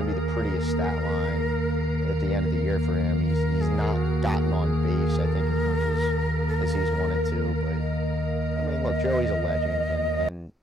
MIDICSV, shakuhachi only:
0, 0, Header, 1, 2, 480
1, 0, Start_track
1, 0, Tempo, 1284797
1, 18, Time_signature, 4, 2, 24, 8
1, 3844, End_track
2, 0, Start_track
2, 0, Title_t, "Shakuhachi"
2, 0, Program_c, 0, 77
2, 15, Note_on_c, 0, 69, 97
2, 56, Note_off_c, 0, 69, 0
2, 56, Note_on_c, 0, 70, 97
2, 983, Note_off_c, 0, 70, 0
2, 1223, Note_on_c, 0, 70, 85
2, 1349, Note_on_c, 0, 68, 80
2, 1355, Note_off_c, 0, 70, 0
2, 1468, Note_on_c, 0, 66, 77
2, 1474, Note_off_c, 0, 68, 0
2, 1692, Note_on_c, 0, 68, 84
2, 1698, Note_off_c, 0, 66, 0
2, 1943, Note_on_c, 0, 69, 107
2, 1949, Note_off_c, 0, 68, 0
2, 1996, Note_off_c, 0, 69, 0
2, 1996, Note_on_c, 0, 70, 107
2, 2418, Note_off_c, 0, 70, 0
2, 2421, Note_on_c, 0, 70, 100
2, 2786, Note_off_c, 0, 70, 0
2, 2906, Note_on_c, 0, 75, 102
2, 3844, Note_off_c, 0, 75, 0
2, 3844, End_track
0, 0, End_of_file